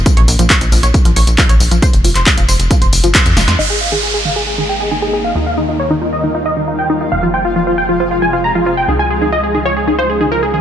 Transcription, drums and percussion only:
0.06 kick loud
0.06 closed hi-hat medium
0.06 tambourine soft
0.17 closed hi-hat medium
0.28 open hi-hat medium
0.28 tambourine medium
0.39 closed hi-hat medium
0.39 tambourine soft
0.50 kick loud
0.50 clap loud
0.50 closed hi-hat medium
0.50 tambourine soft
0.61 closed hi-hat medium
0.61 tambourine soft
0.72 open hi-hat medium
0.72 tambourine medium
0.83 closed hi-hat medium
0.83 tambourine soft
0.94 kick loud
0.94 closed hi-hat medium
0.94 tambourine soft
1.05 closed hi-hat medium
1.05 tambourine soft
1.16 open hi-hat medium
1.16 tambourine medium
1.27 closed hi-hat medium
1.27 tambourine soft
1.38 kick loud
1.38 clap loud
1.38 closed hi-hat medium
1.38 tambourine soft
1.49 closed hi-hat medium
1.49 tambourine soft
1.60 open hi-hat medium
1.60 tambourine medium
1.71 closed hi-hat medium
1.71 tambourine soft
1.82 kick loud
1.82 closed hi-hat medium
1.82 tambourine soft
1.93 closed hi-hat medium
1.93 tambourine soft
2.04 open hi-hat loud
2.04 tambourine medium
2.15 clap soft
2.15 closed hi-hat medium
2.15 tambourine soft
2.26 kick loud
2.26 clap loud
2.26 closed hi-hat medium
2.26 tambourine soft
2.38 closed hi-hat medium
2.38 tambourine soft
2.49 open hi-hat medium
2.49 tambourine medium
2.60 closed hi-hat medium
2.60 tambourine soft
2.71 kick loud
2.71 closed hi-hat medium
2.71 tambourine soft
2.82 closed hi-hat medium
2.82 tambourine soft
2.93 open hi-hat loud
2.93 tambourine medium
3.04 closed hi-hat medium
3.04 tambourine soft
3.15 kick loud
3.15 clap loud
3.15 closed hi-hat medium
3.15 tambourine soft
3.26 closed hi-hat medium
3.26 tambourine soft
3.37 snare medium
3.37 open hi-hat medium
3.37 tambourine medium
3.48 snare medium
3.48 closed hi-hat medium
3.48 tambourine soft

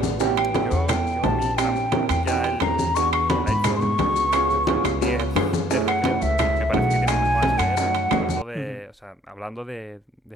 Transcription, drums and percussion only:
0.03 low bongo medium
0.03 high conga medium
0.03 maracas medium
0.20 high bongo medium
0.20 high conga soft
0.20 maracas medium
0.37 high bongo soft
0.37 high conga soft
0.37 high timbale medium
0.37 claves medium
0.37 maracas soft
0.54 high bongo medium
0.54 high conga loud
0.54 high timbale medium
0.54 maracas soft
0.71 high bongo soft
0.71 high conga soft
0.71 maracas medium
0.89 high bongo medium
0.89 high conga soft
0.89 low conga medium
0.89 high timbale loud
0.89 claves medium
0.89 maracas medium
1.06 high conga soft
1.06 maracas soft
1.24 high bongo soft
1.24 low bongo medium
1.24 high conga medium
1.24 high timbale medium
1.24 low timbale medium
1.24 maracas soft
1.41 high bongo soft
1.41 high conga soft
1.41 maracas medium
1.58 high bongo medium
1.58 high conga soft
1.58 high timbale medium
1.58 claves medium
1.58 maracas medium
1.76 high bongo soft
1.76 high conga soft
1.76 maracas soft
1.92 high bongo medium
1.92 high conga loud
1.92 high timbale medium
1.92 maracas soft
2.09 high bongo soft
2.09 high conga soft
2.09 high timbale medium
2.09 claves medium
2.09 maracas medium
2.27 high bongo medium
2.27 high conga soft
2.27 maracas medium
2.44 high conga soft
2.44 high timbale medium
2.44 maracas soft
2.60 high bongo soft
2.60 low bongo medium
2.60 high conga medium
2.60 high timbale medium
2.60 claves medium
2.60 maracas soft
2.79 high bongo soft
2.79 high conga medium
2.79 maracas medium
2.96 high bongo medium
2.96 high conga soft
2.96 maracas medium
3.13 high bongo soft
3.13 high conga soft
3.13 high timbale medium
3.13 claves medium
3.13 maracas soft
3.30 high bongo medium
3.30 high conga loud
3.30 high timbale medium
3.30 maracas soft
3.47 high bongo soft
3.47 high conga soft
3.47 maracas medium
3.64 high bongo medium
3.64 high conga soft
3.64 low conga medium
3.64 high timbale loud
3.64 claves medium
3.64 maracas medium
3.81 high conga soft
3.81 low conga medium
3.81 maracas soft
3.98 high bongo soft
3.98 low bongo medium
3.98 high conga medium
3.98 high timbale medium
3.98 maracas soft
4.16 high bongo soft
4.16 high conga soft
4.16 maracas medium
4.32 high bongo medium
4.32 high conga soft
4.32 high timbale medium
4.32 claves medium
4.32 maracas medium
4.50 high bongo soft
4.50 high conga soft
4.50 maracas soft
4.67 high bongo medium
4.67 high conga loud
4.67 high timbale medium
4.67 maracas soft
4.85 high bongo medium
4.85 high conga soft
4.85 high timbale medium
4.85 claves medium
4.85 maracas medium
5.02 high bongo medium
5.02 high conga soft
5.02 maracas medium
5.18 high conga soft
5.18 high timbale medium
5.18 maracas soft
5.36 low bongo loud
5.36 high conga medium
5.36 high timbale medium
5.36 claves medium
5.36 maracas soft
5.53 low bongo medium
5.53 high conga medium
5.53 maracas medium
5.70 high bongo medium
5.70 high conga soft
5.70 maracas medium
5.87 high bongo soft
5.87 high conga soft
5.87 high timbale medium
5.87 claves medium
5.87 maracas soft
6.04 high bongo medium
6.04 high conga medium
6.04 high timbale medium
6.04 maracas soft
6.21 high bongo soft
6.21 high conga soft
6.21 maracas medium
6.38 high bongo medium
6.38 high conga soft
6.38 low conga medium
6.38 high timbale medium
6.38 claves medium
6.38 maracas medium
6.56 high conga soft
6.56 maracas soft
6.73 high bongo soft
6.73 low bongo medium
6.73 high conga medium
6.73 high timbale medium
6.73 low timbale medium
6.73 maracas soft
6.90 high bongo soft
6.90 high conga soft
6.90 maracas medium
7.08 high bongo medium
7.08 high conga soft
7.08 high timbale medium
7.08 claves medium
7.08 maracas medium
7.25 high bongo soft
7.25 high conga soft
7.25 maracas soft
7.42 high bongo medium
7.42 high conga medium
7.42 high timbale medium
7.42 maracas soft
7.59 high bongo soft
7.59 high conga soft
7.59 high timbale medium
7.59 claves medium
7.59 maracas medium
7.77 high bongo medium
7.77 high conga soft
7.77 maracas medium
7.94 high conga soft
7.94 high timbale medium
7.94 maracas soft
8.11 high bongo soft
8.11 low bongo medium
8.11 high conga medium
8.11 high timbale medium
8.11 low timbale medium
8.11 claves medium
8.11 maracas soft
8.29 high bongo soft
8.29 high conga medium
8.29 maracas medium

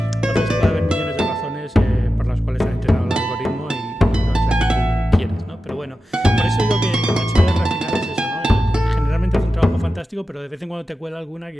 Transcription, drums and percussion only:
0.36 frame drum medium
0.63 frame drum medium
1.20 frame drum medium
1.76 frame drum loud
2.60 frame drum medium
2.88 frame drum medium
3.45 frame drum medium
4.01 frame drum loud
5.13 frame drum medium
5.69 frame drum medium
6.25 frame drum medium
7.09 frame drum medium
7.38 frame drum medium
7.93 frame drum medium
8.50 frame drum medium
9.35 frame drum medium
9.63 frame drum medium

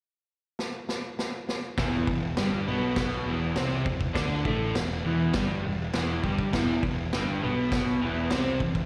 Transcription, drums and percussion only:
0.59 snare medium
0.89 snare medium
1.19 snare medium
1.49 snare medium
1.78 kick loud
1.78 snare loud
1.78 crash medium
2.07 kick medium
2.37 snare loud
2.37 crash medium
2.96 kick loud
2.96 snare loud
2.96 crash medium
3.56 snare loud
3.56 crash medium
3.86 kick medium
4.01 kick medium
4.15 kick loud
4.15 snare loud
4.15 crash medium
4.45 kick medium
4.75 snare loud
4.75 crash medium
5.33 kick loud
5.33 snare loud
5.33 crash medium
5.94 snare loud
5.94 crash medium
6.24 kick medium
6.39 kick medium
6.53 kick loud
6.53 snare loud
6.53 crash medium
6.83 kick medium
7.13 snare loud
7.13 crash medium
7.72 kick loud
7.72 snare loud
7.72 crash medium
8.30 snare loud
8.30 crash medium
8.60 kick medium
8.75 kick medium

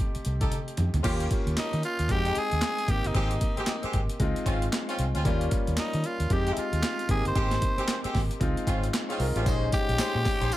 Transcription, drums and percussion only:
0.15 closed hi-hat soft
0.25 closed hi-hat medium
0.41 kick loud
0.41 closed hi-hat medium
0.52 closed hi-hat medium
0.52 high tom medium
0.68 closed hi-hat medium
0.77 closed hi-hat medium
0.77 mid tom medium
0.94 closed hi-hat medium
0.94 floor tom medium
1.04 kick loud
1.04 closed hi-hat medium
1.04 crash loud
1.20 closed hi-hat medium
1.31 kick medium
1.31 closed hi-hat medium
1.47 closed hi-hat soft
1.57 snare loud
1.57 clap medium
1.57 closed hi-hat medium
1.73 closed hi-hat medium
1.83 closed hi-hat medium
1.99 closed hi-hat medium
2.09 kick medium
2.09 closed hi-hat medium
2.25 closed hi-hat soft
2.35 closed hi-hat medium
2.51 closed hi-hat medium
2.62 snare loud
2.62 clap medium
2.62 closed hi-hat medium
2.78 closed hi-hat medium
2.88 kick loud
2.88 closed hi-hat medium
3.04 closed hi-hat medium
3.15 kick loud
3.15 closed hi-hat medium
3.31 closed hi-hat medium
3.41 kick loud
3.41 closed hi-hat medium
3.57 closed hi-hat soft
3.67 snare loud
3.67 clap medium
3.67 closed hi-hat medium
3.83 closed hi-hat soft
3.93 kick medium
3.93 closed hi-hat medium
4.09 closed hi-hat medium
4.20 kick medium
4.20 closed hi-hat medium
4.36 closed hi-hat medium
4.46 kick medium
4.46 closed hi-hat medium
4.62 closed hi-hat medium
4.73 snare loud
4.73 clap medium
4.73 closed hi-hat medium
4.89 closed hi-hat medium
4.99 closed hi-hat medium
5.15 closed hi-hat medium
5.25 kick loud
5.25 closed hi-hat medium
5.41 closed hi-hat medium
5.51 kick medium
5.51 closed hi-hat medium
5.67 closed hi-hat medium
5.77 snare loud
5.77 clap loud
5.77 closed hi-hat medium
5.93 closed hi-hat medium
6.04 closed hi-hat medium
6.20 closed hi-hat medium
6.30 kick loud
6.30 closed hi-hat medium
6.47 closed hi-hat medium
6.57 closed hi-hat medium
6.73 closed hi-hat medium
6.83 snare loud
6.83 clap loud
6.83 closed hi-hat medium
6.99 closed hi-hat medium
7.09 kick loud
7.09 closed hi-hat medium
7.25 closed hi-hat medium
7.35 kick loud
7.35 closed hi-hat medium
7.51 snare medium
7.51 closed hi-hat medium
7.62 kick medium
7.62 closed hi-hat medium
7.78 closed hi-hat medium
7.88 snare loud
7.88 clap loud
7.88 closed hi-hat medium
8.04 closed hi-hat medium
8.15 kick medium
8.15 snare medium
8.15 open hi-hat medium
8.31 closed hi-hat medium
8.41 kick medium
8.41 closed hi-hat medium
8.57 closed hi-hat medium
8.67 kick medium
8.67 closed hi-hat medium
8.84 closed hi-hat medium
8.94 snare loud
8.94 clap loud
8.94 closed hi-hat medium
9.10 closed hi-hat medium
9.20 open hi-hat medium
9.36 closed hi-hat medium
9.46 kick loud
9.46 closed hi-hat medium
9.46 tambourine medium
9.72 kick loud
9.72 closed hi-hat medium
9.72 tambourine medium
9.89 closed hi-hat medium
9.99 snare loud
9.99 clap loud
9.99 closed hi-hat medium
9.99 tambourine loud
10.25 kick medium
10.25 snare medium
10.25 open hi-hat medium
10.25 tambourine medium
10.41 closed hi-hat medium
10.52 closed hi-hat medium
10.52 tambourine medium

